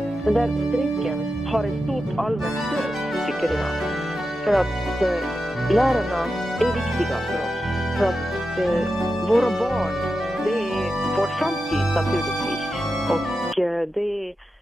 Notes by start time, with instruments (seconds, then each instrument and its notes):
Already playing: cello section E3, french horn section C#4, violin section C#5
0.21 double bass section D2, timpani D3, cello section F#3, french horn section D4, violin section D5
0.29 timpani D3
0.53 timpani D3
0.58 timpani D3, viola section F#3 A4, violin section D5
0.70 timpani D3
0.78 timpani D3
0.86 timpani D3
0.94 timpani D3, viola section F#3 A4, violin section D5
1.03 timpani D3
1.11 timpani D3
1.18 timpani D3
1.26 timpani D3
1.33 double bass section D2, timpani D3
1.41 timpani D3
1.48 timpani D3
1.56 timpani D3
1.65 timpani D3, viola section F#3 A4, violin section D5
1.73 timpani D3
1.81 timpani D3
1.89 timpani D3
1.97 timpani D3
2.05 timpani D3, viola section F#3 A4, violin section D5
2.13 timpani D3
2.20 timpani D3
2.28 timpani D3
2.41 double bass section D2, cello section D3, bassoon D3, french horn section A3, oboe D5, violin section A5, flute F#6
2.58 french horn section B3, oboe D5, violin section B5
2.76 viola section F#3 D4, french horn section A3, violin section F#4 A4 A5, oboe C#5
2.94 french horn section G3, oboe B4, violin section G5
3.11 french horn section F#3, viola section F#3 D4, violin section F#4 A4 F#5, oboe A4
3.30 french horn section E3, oboe G4, violin section E5
3.45 double bass section D2, cello section D3, french horn section F#3, oboe A4, violin section F#5
3.80 french horn section E3, viola section F#3 D4, violin section F#4 A4 E5, oboe G4
4.17 french horn section D3, viola section F#3 D4, violin section F#4 A4 D5, oboe F#4
4.50 double bass section B1, cello section B2, bassoon D3, french horn section F#3, oboe B4, violin section F#5, flute F#6
4.86 viola section B3 D4, violin section F#4 B4
5.04 french horn section D3, oboe F#4, violin section D5
5.22 french horn section E3, viola section B3 D4, violin section F#4 B4 E5, oboe G4
5.55 double bass section B1, cello section B2, french horn section D3, oboe F#4, violin section D5
5.89 viola section B3 D4, violin section F#4 B4
6.06 french horn section E3, oboe G4, violin section E5
6.25 french horn section F#3, viola section B3 D4, violin section F#4 B4 F#5, oboe B4
6.58 double bass section E1, cello section E2, bassoon E3, french horn section B3, oboe E5, violin section B5, flute G6
6.75 french horn section A3, oboe C#5, violin section A5
6.93 french horn section G3, viola section G3 B3, violin section G4 B4 G5, oboe B4
7.11 french horn section F#3, oboe A4, violin section F#5
7.28 french horn section G3, viola section G3 B3, violin section G4 B4 G5, oboe B4
7.62 double bass section E1, cello section E2, french horn section G3, oboe B4, violin section G5
7.96 french horn section F#3, viola section G3 B3, violin section G4 B4 F#5, oboe A4
8.13 french horn section D3, oboe F#4, violin section D5
8.31 french horn section E3, viola section G3 B3, oboe G4, violin section G4 B4 E5
8.66 double bass section F#1, cello section F#2, bassoon F#3, french horn section A3, oboe D5, violin section A5, flute D6
9.00 viola section F#3 D4, violin section D4 F#4
9.35 french horn section F#3, viola section F#3 D4, violin section D4 F#4 F#5, oboe A4
9.68 double bass section F#1, cello section F#2, french horn section D3, oboe F#4, violin section D5
10.02 viola section F#3 D4, violin section D4 F#4
10.20 french horn section E3, oboe G4, violin section E5
10.36 viola section F#3 D4, french horn section A3, violin section D4 F#4 A5, oboe D5
10.70 double bass section G1, cello section G2, bassoon E3, french horn section B3, oboe D5, violin section B5, flute D6
11.03 viola section E3 B3, violin section D4 B4
11.39 viola section E3 B3, french horn section D4, violin section D4 B4 D6, oboe G5
11.72 double bass section G1, cello section G2, french horn section E4, oboe G5, violin section E6
12.05 viola section E3 B3, french horn section D4, violin section D4 B4 D6, oboe G5
12.39 viola section E3 B3, violin section D4 B4
12.73 double bass section G#1, cello section G#2, bassoon F3, french horn section C#4, oboe E5, violin section C#6, flute D6
13.07 viola section F3 B3, violin section D4 B4
13.25 french horn section B3, oboe D5, violin section B5
13.43 viola section F3 B3, violin section D4 B4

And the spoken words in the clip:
Den där strejken har ett stort allmänt stöd, tycker jag. För att eh, lärarna är viktiga för oss. För att eh, våra barn, det är vår framtid naturligtvis. Och eh, det, är,